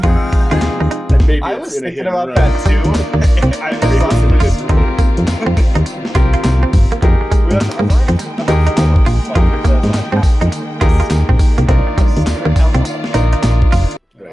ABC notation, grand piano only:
X:1
M:4/4
L:1/16
Q:"Swing 16ths" 1/4=103
K:Fphr
V:1 name="Grand piano"
[CEFA]2 z [CEFA]4- [CEFA] z8 | [K:Fdor] [DEFB]6 z4 [DEFB]4- [DEFB] z | [CFG=AB]6 z4 [CFGB]4- [CFGB] z | [EGAB]6 z4 [EGAB]4- [EGAB] z |
[EGAB]6 z4 [EGAB]4- [EGAB] z | [DEFB]6 z4 [DEFB]4- [DEFB] z |]